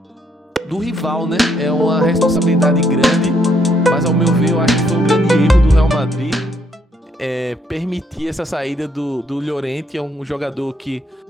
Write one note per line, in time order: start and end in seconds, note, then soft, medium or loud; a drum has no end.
0.56 7.10 F3 medium
0.56 3.82 A3 medium
0.56 3.82 C4 medium
0.56 3.82 E4 medium
0.56 3.82 A4 medium
0.56 1.76 B4 medium
1.40 snare loud
1.80 2.00 A4 medium
2.01 2.20 B4 medium
2.21 2.60 C5 loud
2.21 closed hi-hat medium
2.42 closed hi-hat medium
2.62 3.01 D5 medium
2.62 closed hi-hat medium
2.83 closed hi-hat medium
3.03 3.42 C5 medium
3.03 snare loud
3.03 closed hi-hat soft
3.14 closed hi-hat medium
3.24 closed hi-hat medium
3.44 closed hi-hat medium
3.65 closed hi-hat medium
3.86 7.11 B2 medium
3.86 7.11 G3 medium
3.86 7.11 D4 medium
3.86 7.11 G4 medium
3.86 5.05 B4 loud
3.86 closed hi-hat medium
4.06 closed hi-hat medium
4.27 closed hi-hat medium
4.47 closed hi-hat medium
4.68 snare loud
4.68 closed hi-hat soft
4.78 closed hi-hat medium
4.88 closed hi-hat medium
5.09 5.29 A4 medium
5.09 closed hi-hat medium
5.29 5.49 B4 medium
5.29 closed hi-hat medium
5.50 5.89 C5 loud
5.50 kick loud
5.50 closed hi-hat medium
5.70 kick medium
5.70 closed hi-hat medium
5.91 6.69 D5 medium
5.91 closed hi-hat medium
6.12 closed hi-hat medium
6.32 snare loud
6.32 closed hi-hat medium
6.53 closed hi-hat medium
6.73 6.93 E5 medium
6.73 closed hi-hat medium
6.94 7.13 F5 medium
6.94 closed hi-hat medium